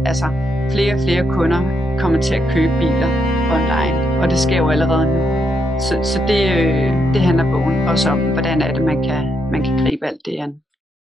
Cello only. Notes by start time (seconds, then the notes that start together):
0.00 G3
0.87 F3
1.19 G3
2.08 G3
2.37 A#3
4.18 F3
4.76 G3
5.97 G3
6.88 F3
7.19 G3
9.59 C4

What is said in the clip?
Altså flere og flere kunder kommer til at købe biler online, og det sker jo allerede nu. Så, så det, øh, det handler bogen også om, hvordan er det, man kan, man kan gribe alt det an.